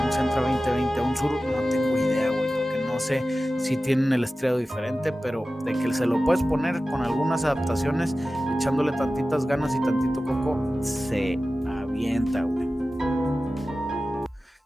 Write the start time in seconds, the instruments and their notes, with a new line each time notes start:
Already playing: harp D#2 D#4 G4 A#4 D#5 F5, violin G#4
0.21 harp C#5
0.44 harp G3 C5
0.69 harp G#4
0.94 harp C#4 F4 A#4
1.46 harp G#2 C4 D#4 G#4, violin C5
2.00 harp D#3
2.51 harp G#3
3.02 harp C4
3.57 harp G#3
4.15 harp D#4
4.69 harp G#2 D#5 C6 D#6
4.98 harp D#3
5.22 harp G#3
5.45 harp C4 C#5 C#6
5.67 harp D#4 C5 C6
5.93 harp C4
6.14 harp G#3 A#4 A#5
6.39 harp D#3
6.64 harp G#3
6.86 harp C4 G#4 G#5
7.09 harp D#4 A#4 A#5
7.35 harp C4
7.55 harp F2 G#4 F5 G#5
7.80 harp C3
8.03 harp G#3
8.25 harp C4 A#4 A#5
8.46 harp F4 G#4 G#5
8.71 harp C4
8.92 harp G#3 G#4 F5 G#5
9.16 harp C3
9.38 harp G#3
9.60 harp C4 A#4 A#5
9.82 harp F4 C5 C6
10.06 harp C4
10.27 harp C#2 C#5 G#5 C#6
10.52 harp G#2
10.74 harp G#3
10.97 harp C4
11.19 harp F4
11.43 harp G#4
11.65 harp F4
11.88 harp C4
12.12 harp F4
12.34 harp G#4
12.56 harp F4
12.80 harp C4
12.99 harp D2 B4 G#5 B5
13.24 harp D3
13.46 harp G#3
13.67 harp D4 A#4 A#5
13.89 harp F4 G#4 G#5
14.13 harp D4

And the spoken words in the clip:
un Centra 2020 a un Sur, no tengo idea, güey, porque no sé si tienen el estriado diferente, pero de que se lo puedes poner con algunas adaptaciones, echándole tantitas ganas y tantito coco, se avienta, güey.